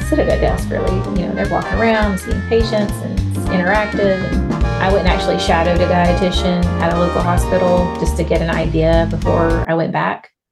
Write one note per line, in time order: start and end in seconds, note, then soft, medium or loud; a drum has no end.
0.01 0.29 C2 loud
0.01 0.60 D#5 loud
0.01 kick soft
0.01 ride medium
0.30 0.39 C2 medium
0.30 kick soft
0.30 hi-hat pedal medium
0.30 ride medium
0.39 0.48 A#1 medium
0.47 0.58 G1 medium
0.47 0.55 D#3 loud
0.47 0.55 A#3 medium
0.47 0.55 C4 medium
0.47 0.55 G4 loud
0.47 ride medium
0.58 0.87 G#1 medium
0.58 kick soft
0.58 ride medium
0.75 1.13 D#3 loud
0.75 1.13 A#3 medium
0.75 1.13 C4 medium
0.75 1.13 G4 loud
0.87 1.04 A#1 loud
0.87 kick soft
0.87 hi-hat pedal medium
0.87 ride medium
1.04 1.43 G#3 medium
1.04 1.43 D4 medium
1.04 1.44 G4 medium
1.04 1.44 C5 medium
1.04 muted upright bass stroke soft
1.04 ride medium
1.16 1.44 D#2 loud
1.16 kick soft
1.16 ride medium
1.36 1.48 C5 medium
1.44 1.61 C2 loud
1.44 1.63 C#5 loud
1.44 kick soft
1.44 hi-hat pedal medium
1.44 ride medium
1.61 2.00 D#3 loud
1.61 2.00 A#3 loud
1.61 2.00 C4 loud
1.61 2.00 G4 loud
1.61 1.77 D5 loud
1.61 muted upright bass stroke soft
1.61 ride medium
1.73 1.90 G2 medium
1.73 1.92 D#5 loud
1.73 kick soft
1.91 2.05 C5 loud
1.91 muted upright bass stroke soft
2.02 2.30 D#2 loud
2.02 2.21 A#4 medium
2.02 kick soft
2.02 hi-hat pedal medium
2.02 ride medium
2.20 2.34 G#4 medium
2.20 ride medium
2.31 2.59 F2 medium
2.31 2.78 A4 medium
2.31 kick soft
2.31 ride medium
2.59 2.88 C3 loud
2.59 3.02 D#3 medium
2.59 3.02 A3 medium
2.59 3.02 C4 medium
2.59 3.02 F4 loud
2.59 kick soft
2.59 hi-hat pedal medium
2.59 ride medium
2.70 snare soft
2.77 snare soft
2.77 ride medium
2.88 3.16 A2 loud
2.88 kick soft
2.88 ride medium
3.17 3.45 G2 loud
3.17 kick soft
3.17 hi-hat pedal medium
3.17 ride medium
3.35 3.73 D3 medium
3.35 3.73 G3 medium
3.35 3.73 C4 medium
3.35 3.74 F4 medium
3.35 ride medium
3.45 3.74 F2 medium
3.45 3.57 D3 loud
3.45 3.57 G#3 medium
3.45 3.57 A#3 medium
3.45 3.57 F4 loud
3.45 3.64 D5 medium
3.45 kick soft
3.45 ride medium
3.65 3.79 C5 loud
3.74 4.02 D#2 loud
3.74 3.96 A#4 loud
3.74 kick soft
3.74 hi-hat pedal medium
3.74 ride medium
3.92 4.02 D3 medium
3.92 4.03 G3 medium
3.92 4.03 C4 medium
3.92 4.04 F4 medium
3.92 4.08 A4 loud
3.92 ride medium
4.03 4.31 D2 medium
4.03 4.34 G#4 loud
4.03 mid tom medium
4.21 mid tom medium
4.32 4.48 C2 loud
4.32 4.48 D3 medium
4.32 4.48 G3 medium
4.32 4.48 C4 medium
4.32 4.49 F4 medium
4.32 hi-hat pedal medium
4.32 high tom medium
4.49 4.57 D3 loud
4.49 4.57 G#3 medium
4.49 4.57 A#3 medium
4.49 4.57 F4 loud
4.49 muted upright bass stroke soft
4.49 snare medium
4.61 4.89 A#1 medium
4.61 5.04 D3 medium
4.61 5.05 F3 medium
4.61 5.04 G#3 medium
4.61 5.05 F4 medium
4.61 5.05 A#4 loud
4.61 5.05 D5 loud
4.61 5.05 G#5 loud
4.61 kick medium
4.61 crash loud
4.90 5.18 D2 loud
4.90 kick soft
4.90 hi-hat pedal medium
4.90 ride medium
5.07 5.45 G#3 medium
5.07 5.45 D4 medium
5.07 5.46 F4 loud
5.07 5.45 G4 medium
5.07 5.46 A#4 medium
5.07 5.46 D5 medium
5.07 5.46 G5 loud
5.07 kick loud
5.07 crash medium
5.18 5.46 F2 medium
5.47 5.75 D#2 loud
5.47 5.75 D3 medium
5.47 5.75 F3 medium
5.47 5.75 G#3 medium
5.47 5.75 F4 medium
5.47 5.75 A#4 medium
5.47 5.75 D5 medium
5.47 5.75 G#5 loud
5.47 kick soft
5.47 hi-hat pedal medium
5.47 ride medium
5.65 ride medium
5.76 6.04 F2 loud
5.76 6.03 D3 medium
5.76 6.03 F3 medium
5.76 6.03 G#3 medium
5.76 6.04 F4 loud
5.76 6.04 A#4 loud
5.76 6.04 D5 loud
5.76 6.04 G#5 loud
5.76 kick soft
5.76 ride medium
6.04 6.21 A#1 loud
6.04 6.32 D3 medium
6.04 6.33 F3 medium
6.04 6.32 G#3 medium
6.04 6.32 F4 loud
6.04 6.32 A#4 loud
6.04 6.32 D5 medium
6.04 6.32 G#5 loud
6.04 kick soft
6.04 hi-hat pedal medium
6.04 ride medium
6.22 muted upright bass stroke soft
6.22 ride medium
6.33 6.50 D2 medium
6.33 6.61 G#3 medium
6.33 6.61 D4 loud
6.33 6.61 D4 medium
6.33 6.61 F4 medium
6.33 6.62 G#4 medium
6.33 6.61 A#4 medium
6.33 6.62 F5 loud
6.33 kick soft
6.33 ride medium
6.51 muted upright bass stroke soft
6.62 6.90 F2 loud
6.62 6.90 F3 medium
6.62 6.90 G#3 medium
6.62 6.90 A#3 medium
6.62 6.90 D4 medium
6.62 6.90 F4 medium
6.62 6.91 G#4 medium
6.62 6.90 D5 loud
6.62 kick soft
6.62 hi-hat pedal medium
6.62 ride medium
6.80 ride medium
6.91 7.19 D#2 loud
6.91 7.21 G3 medium
6.91 7.20 A#3 medium
6.91 7.21 C#4 loud
6.91 7.21 D#4 medium
6.91 7.21 G4 medium
6.91 7.21 A#4 medium
6.91 7.21 D#5 loud
6.91 kick soft
6.91 ride medium
7.20 7.48 A#2 loud
7.20 7.36 A#3 loud
7.20 7.38 C#4 medium
7.20 7.39 D#4 loud
7.20 7.38 G4 medium
7.20 7.39 A#4 loud
7.20 7.39 C#5 loud
7.20 7.39 G5 loud
7.20 kick soft
7.20 hi-hat pedal medium
7.20 ride medium
7.37 8.02 C#3 medium
7.37 8.20 G3 loud
7.37 8.20 A#3 loud
7.37 8.22 G4 medium
7.37 8.04 C#5 loud
7.37 8.04 D#5 loud
7.37 8.21 A#5 loud
7.37 kick loud
7.37 crash loud
7.49 7.77 G2 medium
7.66 snare medium
7.77 8.06 D#2 loud
7.77 kick soft
7.77 hi-hat pedal medium
7.77 ride medium
7.95 ride medium
8.06 8.34 D2 loud
8.06 kick soft
8.06 ride medium
8.35 8.63 C2 loud
8.35 kick soft
8.35 hi-hat pedal medium
8.35 ride medium
8.53 snare medium
8.53 ride medium
8.64 8.92 A#1 medium
8.64 kick soft
8.93 9.21 G#1 loud
8.93 kick soft
8.93 hi-hat pedal medium
8.93 ride medium
9.10 ride medium
9.22 9.50 G1 loud
9.22 9.65 C#3 medium
9.22 9.65 G3 medium
9.22 9.65 A#3 medium
9.22 9.65 G4 loud
9.22 9.65 D#5 medium
9.22 9.65 A#5 loud
9.22 kick soft
9.22 ride medium
9.26 9.65 C#5 loud
9.50 9.65 A#1 medium
9.50 kick soft
9.50 hi-hat pedal medium
9.50 ride medium